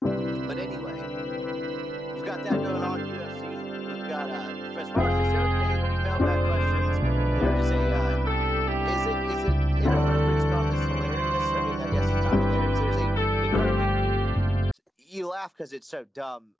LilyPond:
<<
  \new Staff \with { instrumentName = "Horn section" } { \time 6/8 \key c \major \tempo 4. = 49 << { r2. | r2. | aes'4 c''8 c''4 b'8~ | b'4 a'8 g'4 r8 |
a'4 c''8 c''4 b'8~ | b'4 a'8 g'4 r8 | } \\ { r2. | r2. | c'4. aes'4 <d' e'>8~ | <d' e'>4 r8 <b e'>4. |
<c' fis'>4. <e' fis'>4 <e' g'>8~ | <e' g'>4 r8 <c' d'>4. | } >> }
  \new Staff \with { instrumentName = "French horn section" } { \time 6/8 \key c \major << { <d' e' b'>2. | <f' g' a'>2. | r2. | r2. |
r2. | r2. | } \\ { c'2.~ | c'2. | r2. | r2. |
r2. | r2. | } >> }
  \new Staff \with { instrumentName = "Upright piano" } { \time 6/8 \key c \major <c' e' g' b' d''>2. | <c' f' g' a' d''>2. | <c' f' aes' e'' f'' g''>4. <f c' d' aes' d''>4. | <b e' g' b' d''>2. |
<c' e' des'' d'' fis'' b''>2. | <c' e' g'>4. <a d' f' g' b' c''>4. | }
  \new Staff \with { instrumentName = "Upright piano" } { \clef bass \time 6/8 \key c \major <c, c>2. | <g,, g,>2. | r2. | c4. r4. |
d4. r4. | g,4. g4. | }
  \new Staff \with { instrumentName = "Tonewheel organ" } { \time 6/8 \key c \major << { b'2. | a'2. | g''4. f4. | e'2. |
fis''2. | g'2. | } \\ { e'2. | f'2. | c'4. d'4.~ | d'2.~ |
d'2.~ | d'4. c'4. | } >> }
  \new Staff \with { instrumentName = "Tonewheel organ" } { \clef bass \time 6/8 \key c \major << { c'2.~ | c'2. | aes2. | g2.~ |
g2. | g4. a4. | } \\ { d2. | g2. | f4. d4. | c2. |
e2.~ | e4. f4. | } >> }
  \new Staff \with { instrumentName = "Fingered electric bass" } { \clef bass \time 6/8 \key c \major r2. | r2. | f,,4. f,,4 b,,8 | c,2~ c,8 des,8 |
d,2~ d,8 fis,,8 | g,,4. g,,4 fis,,8 | }
>>